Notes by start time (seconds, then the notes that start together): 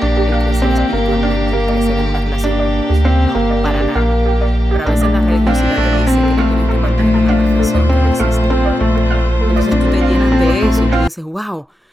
Already playing: A#3 G4
0.02 A#1 D4
0.17 G4
0.32 F5
0.62 C4 G4
0.77 D5
0.93 G1 A#3
1.08 G4
1.23 D4 F5
1.53 A#3 G4
1.69 D5
1.99 G4
2.14 F5
2.44 D4 G4
2.59 D5
2.89 D2 G4
3.05 C4 F5
3.35 G1 A#3 G4
3.50 D5
3.65 D4
3.80 G4
3.95 A#1 A#3 F5
4.26 G4
4.41 D5
4.71 G4
4.86 A#1 A#2 A3 D4 A4
5.01 D5
5.14 A3
5.32 A4
5.47 C4 D4 C5 F5
5.65 F4
5.77 A#1 A3 A4
5.93 D5
6.07 C4
6.23 A4
6.37 A3 F5
6.69 A4
6.84 D5
6.98 A3
7.14 A4
7.28 D4 F5
7.59 A4
7.74 D2 D5
7.89 C4
8.05 A4
8.20 A#1 A3 F5
8.50 C4 A4
8.65 D5
8.80 A#1 A3
8.96 A4
9.10 F5
9.41 A3 A4
9.56 D5
9.71 A#1 C4 D4
9.86 A4
10.01 F5
10.32 C4 A4
10.47 D5
10.62 A#1 A3
10.77 A4
10.92 C4 F4 F5